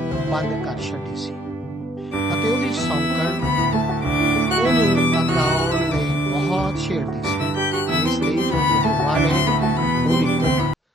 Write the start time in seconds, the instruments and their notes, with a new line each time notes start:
Already playing: grand piano E2 B2 G3 G4, cello E4, violin B4
0.11 grand piano D2, violin C5
0.27 grand piano A2
0.43 grand piano A3, violin A4
0.61 grand piano F#4, violin F#4
0.77 grand piano G2, cello D4, violin G4
0.95 grand piano D3
1.11 grand piano B3
1.29 grand piano G4
1.46 grand piano G2
1.63 grand piano D3
1.80 grand piano B3
1.97 grand piano G4
2.12 grand piano G2, cello D4, violin D6
2.30 grand piano D3
2.46 grand piano B3
2.63 grand piano G4
2.77 grand piano E2, cello E4, violin E6
2.95 grand piano E3
3.10 grand piano C4
3.26 grand piano G4
3.41 grand piano D2, cello B3, violin B5
3.58 grand piano A2
3.73 cello A3, grand piano A3, violin A5
3.89 grand piano F#4
4.03 grand piano D2, cello D4, violin D6
4.20 grand piano A2
4.36 grand piano A3
4.49 cello F#4, grand piano F#4, violin F#6
4.65 grand piano E2, cello E4, violin E6
4.83 grand piano B2
4.96 grand piano G3, cello D4, violin D6
5.12 cello E4, grand piano E4, violin E6
5.27 grand piano C2, cello F#4, violin F#6
5.45 grand piano G2
5.61 grand piano G3
5.70 cello E4, violin E6
5.77 grand piano E4
5.92 grand piano D2, cello D4, violin D6
6.09 grand piano D3
6.26 grand piano G3
6.42 grand piano G4
6.58 grand piano D2
6.75 grand piano A2
6.91 grand piano A3
7.08 grand piano F#4
7.24 grand piano G2, cello D4, violin D6
7.40 grand piano D3, cello E4, violin E6
7.56 grand piano G3, cello G4, violin G6
7.73 cello F#4, grand piano G4, violin F#6
7.88 grand piano E2, cello E4, violin E6
8.04 grand piano E3, cello C4, violin C6
8.21 grand piano G3, cello D4, violin D6
8.36 cello C4, grand piano G4, violin C6
8.52 grand piano D2, cello B3, violin B5
8.69 grand piano A2
8.83 cello A3, grand piano A3, violin A5
9.00 grand piano F#4
9.14 grand piano D2, cello D4, violin D6
9.29 grand piano A2, cello C4, violin C6
9.46 grand piano A3, cello B3, violin B5
9.61 cello A3, grand piano F#4, violin A5
9.77 grand piano E2, cello B3, violin B5
9.95 grand piano B2
10.09 grand piano G3, cello C4, violin C6
10.26 cello D4, grand piano G4, violin D6
10.41 grand piano D2, cello C4, violin C6
10.58 grand piano A2, cello B3, violin B5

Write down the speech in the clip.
ਬੰਦ ਕਰ ਛੱਡੀ ਸੀ ਅਤੇ ਉਹਦੀ ਸੌਂਕਣ ਉਹਨੂੰ ਅਕਾਉਣ ਲਈ ਬਹੁਤ ਛੇੜਦੀ ਸੀ। ਇਸ ਲਈ ਜੋ ਯਹੋਵਾ ਨੇ ਉਹਦੀ ਕੁੱਖ